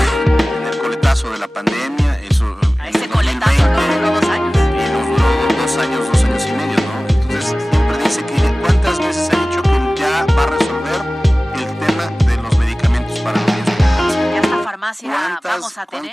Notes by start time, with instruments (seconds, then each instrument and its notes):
0.07 string section D#3 A#3 C#4 G4, clean electric guitar A#4, closed hi-hat
0.27 kick
0.39 snare, closed hi-hat
0.72 closed hi-hat
1.03 kick, closed hi-hat
1.36 closed hi-hat
1.67 snare, closed hi-hat
1.98 kick, closed hi-hat
2.30 kick, closed hi-hat
2.62 kick, closed hi-hat
2.95 snare, closed hi-hat
3.14 kick
3.27 closed hi-hat
3.46 kick
3.58 string section F2 F3 C4 D#4 G#4, kick, closed hi-hat
3.78 clean electric guitar F4
3.89 clean electric guitar D#4, closed hi-hat
4.22 clean electric guitar F4, snare, closed hi-hat
4.54 string section D#2 D#3 A#3 C#4 G4, clean electric guitar G4, kick, closed hi-hat
4.74 string section D#3 A#3 C#4 G4
4.86 closed hi-hat
5.18 string section D#3 A#3 C#4 G4, clean electric guitar A#4, kick, closed hi-hat
5.50 snare, closed hi-hat
5.83 closed hi-hat
6.13 string section G#2 G#3 C4 G4, kick, closed hi-hat
6.47 closed hi-hat
6.78 snare, closed hi-hat
7.09 kick, closed hi-hat
7.29 string section G#2 G#3 C4 G4
7.40 string section A#2 F3 A#3 D#4 G#4, closed hi-hat
7.73 string section A#2 A#3 D#4 G#4, kick, closed hi-hat
8.05 snare, closed hi-hat
8.37 string section A#2 A#3 D#4 G#4, kick, closed hi-hat
8.69 string section F2, kick, closed hi-hat
8.87 clean electric guitar F4
9.00 clean electric guitar D#4, closed hi-hat
9.33 clean electric guitar F4, snare, closed hi-hat
9.64 string section D#2 D#3 C#4 G4, clean electric guitar G4, kick, closed hi-hat
9.97 closed hi-hat
10.28 clean electric guitar A#4, kick, closed hi-hat
10.60 snare, closed hi-hat
10.94 closed hi-hat
11.24 string section G#2 C4, kick, closed hi-hat
11.57 closed hi-hat
11.88 snare, closed hi-hat
12.20 kick, closed hi-hat
12.52 string section A#2 F3 D#4 G#4, kick, closed hi-hat
12.84 kick, closed hi-hat
13.16 closed hi-hat
13.35 snare
13.48 snare, closed hi-hat
13.67 snare
13.79 string section F2 F3 C4 D#4 G#4, kick, crash
13.99 clean electric guitar F4
14.09 clean electric guitar D#4, closed hi-hat
14.43 clean electric guitar F4, snare, closed hi-hat